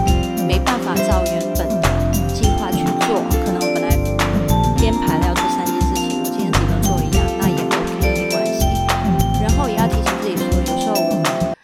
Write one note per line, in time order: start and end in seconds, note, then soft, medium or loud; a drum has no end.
0.00 7.10 F3 medium
0.00 11.54 C4 medium
0.00 7.10 G4 medium
0.06 0.19 F1 medium
0.06 0.91 G3 medium
0.06 0.92 C4 medium
0.06 2.41 D4 medium
0.06 0.93 F4 medium
0.06 0.62 F5 medium
0.06 kick loud
0.06 open hi-hat medium
0.06 cabasa soft
0.10 0.94 C5 loud
0.23 open hi-hat soft
0.23 cabasa soft
0.37 mid tom medium
0.37 cabasa medium
0.52 kick loud
0.52 clap soft
0.52 open hi-hat soft
0.52 cabasa soft
0.67 clap loud
0.67 open hi-hat medium
0.67 cabasa soft
0.82 open hi-hat soft
0.82 cabasa soft
0.95 2.39 G3 medium
0.95 2.39 C4 medium
0.95 2.41 F4 medium
0.95 2.10 E5 medium
0.95 cabasa medium
0.99 2.41 C5 loud
1.11 kick loud
1.11 open hi-hat soft
1.11 cabasa soft
1.26 open hi-hat medium
1.26 cabasa soft
1.41 open hi-hat soft
1.41 cabasa soft
1.55 kick medium
1.55 cabasa medium
1.70 mid tom medium
1.70 open hi-hat soft
1.70 cabasa soft
1.84 2.38 F1 medium
1.84 clap loud
1.84 open hi-hat medium
1.84 cabasa soft
2.00 cabasa soft
2.13 2.26 F5 medium
2.13 mid tom medium
2.13 cabasa medium
2.29 open hi-hat soft
2.29 cabasa soft
2.42 2.55 G1 medium
2.42 3.27 A#3 medium
2.42 7.10 A#3 medium
2.42 3.28 C4 medium
2.42 3.28 D4 medium
2.42 3.29 F4 medium
2.42 2.95 G5 medium
2.42 kick loud
2.42 open hi-hat medium
2.42 cabasa soft
2.46 3.29 A4 loud
2.58 open hi-hat soft
2.58 cabasa soft
2.72 mid tom medium
2.72 high conga loud
2.72 low conga medium
2.72 cabasa medium
2.87 clap soft
2.87 open hi-hat soft
2.87 cabasa soft
2.97 3.03 G5 medium
3.02 3.63 F5 medium
3.02 clap loud
3.02 open hi-hat medium
3.02 cabasa soft
3.16 open hi-hat soft
3.16 cabasa soft
3.29 4.74 A#3 medium
3.29 4.74 C4 medium
3.29 4.75 D4 medium
3.29 4.76 F4 medium
3.29 kick loud
3.29 cabasa medium
3.34 4.76 A4 loud
3.46 open hi-hat soft
3.46 high conga medium
3.46 cabasa soft
3.61 4.52 D5 loud
3.61 open hi-hat medium
3.61 cabasa soft
3.76 open hi-hat soft
3.76 cabasa soft
3.90 4.43 G1 medium
3.90 kick loud
3.90 cabasa medium
4.05 open hi-hat soft
4.05 cabasa soft
4.20 clap loud
4.20 open hi-hat medium
4.20 cabasa soft
4.33 mid tom medium
4.33 high conga medium
4.33 cabasa soft
4.49 4.72 A#1 medium
4.49 4.63 A5 loud
4.49 cabasa medium
4.64 open hi-hat soft
4.64 low conga medium
4.64 cabasa soft
4.76 4.90 G1 medium
4.76 5.62 A#3 medium
4.76 5.63 C4 medium
4.76 5.63 D4 medium
4.76 5.64 F4 medium
4.76 5.34 A#5 loud
4.76 kick loud
4.76 open hi-hat medium
4.76 cabasa soft
4.80 5.64 A#4 loud
4.93 open hi-hat soft
4.93 cabasa soft
5.07 high conga medium
5.07 low conga medium
5.07 cabasa medium
5.22 kick loud
5.22 clap soft
5.22 open hi-hat soft
5.22 cabasa soft
5.37 5.98 A5 loud
5.37 clap loud
5.37 open hi-hat medium
5.37 cabasa soft
5.52 open hi-hat soft
5.52 cabasa soft
5.64 7.09 A#3 medium
5.64 7.09 C4 medium
5.64 7.10 D4 medium
5.64 7.10 F4 medium
5.64 cabasa medium
5.69 7.11 A#4 loud
5.81 kick loud
5.81 open hi-hat soft
5.81 high conga medium
5.81 cabasa soft
5.96 6.81 F5 loud
5.96 open hi-hat medium
5.96 cabasa soft
6.10 open hi-hat soft
6.10 cabasa soft
6.25 cabasa medium
6.39 mid tom medium
6.39 open hi-hat soft
6.39 cabasa soft
6.54 7.08 G1 medium
6.54 clap loud
6.54 open hi-hat medium
6.54 cabasa soft
6.69 high conga medium
6.69 cabasa soft
6.83 6.99 G5 loud
6.83 mid tom medium
6.83 cabasa medium
6.98 open hi-hat soft
6.98 low conga medium
6.98 cabasa soft
7.12 7.25 F1 medium
7.12 11.54 F3 medium
7.12 7.97 G3 medium
7.12 11.54 A3 medium
7.12 7.98 C4 medium
7.12 7.99 F4 medium
7.12 11.54 G4 medium
7.12 7.99 G4 medium
7.12 8.05 F5 loud
7.12 9.47 G5 medium
7.12 kick loud
7.12 open hi-hat medium
7.12 cabasa soft
7.17 8.00 A4 loud
7.28 open hi-hat soft
7.28 cabasa soft
7.42 mid tom medium
7.42 high conga loud
7.42 low conga medium
7.42 cabasa medium
7.58 clap soft
7.58 open hi-hat soft
7.58 cabasa soft
7.72 clap loud
7.72 open hi-hat medium
7.72 cabasa soft
7.87 open hi-hat soft
7.87 cabasa soft
8.00 9.45 G3 loud
8.00 9.45 C4 medium
8.00 9.46 F4 medium
8.00 8.33 D5 medium
8.00 kick loud
8.00 cabasa medium
8.05 9.47 A4 loud
8.16 open hi-hat soft
8.16 high conga medium
8.16 cabasa soft
8.31 8.62 E5 loud
8.31 open hi-hat medium
8.31 cabasa soft
8.46 open hi-hat soft
8.46 cabasa soft
8.60 9.14 F1 medium
8.60 9.20 G5 loud
8.60 kick loud
8.60 cabasa medium
8.75 open hi-hat soft
8.75 cabasa soft
8.89 clap loud
8.89 open hi-hat medium
8.89 cabasa soft
9.05 mid tom medium
9.05 high conga medium
9.05 cabasa soft
9.19 9.42 A1 loud
9.19 9.48 G5 medium
9.19 cabasa medium
9.34 open hi-hat soft
9.34 low conga medium
9.34 cabasa soft
9.48 9.60 F1 medium
9.48 10.33 G3 medium
9.48 10.34 C4 medium
9.48 11.54 D4 medium
9.48 10.35 F4 medium
9.48 10.70 F5 medium
9.48 kick loud
9.48 open hi-hat medium
9.48 cabasa soft
9.52 10.35 C5 loud
9.64 open hi-hat soft
9.64 cabasa soft
9.78 mid tom medium
9.78 high conga medium
9.78 low conga medium
9.78 cabasa medium
9.92 kick loud
9.92 clap soft
9.92 open hi-hat soft
9.92 cabasa soft
10.07 clap loud
10.07 open hi-hat medium
10.07 cabasa soft
10.22 open hi-hat soft
10.22 cabasa soft
10.36 11.54 G3 loud
10.36 11.54 C4 medium
10.36 11.54 F4 medium
10.36 cabasa medium
10.41 11.54 C5 loud
10.52 kick loud
10.52 open hi-hat soft
10.52 high conga medium
10.52 cabasa soft
10.66 11.51 G5 medium
10.66 open hi-hat medium
10.66 cabasa soft
10.81 open hi-hat soft
10.81 cabasa soft
10.95 11.51 E5 loud
10.95 cabasa medium
11.11 mid tom medium
11.11 open hi-hat soft
11.11 cabasa soft
11.25 clap loud
11.25 open hi-hat medium
11.25 cabasa soft
11.40 open hi-hat soft
11.40 high conga medium
11.40 cabasa soft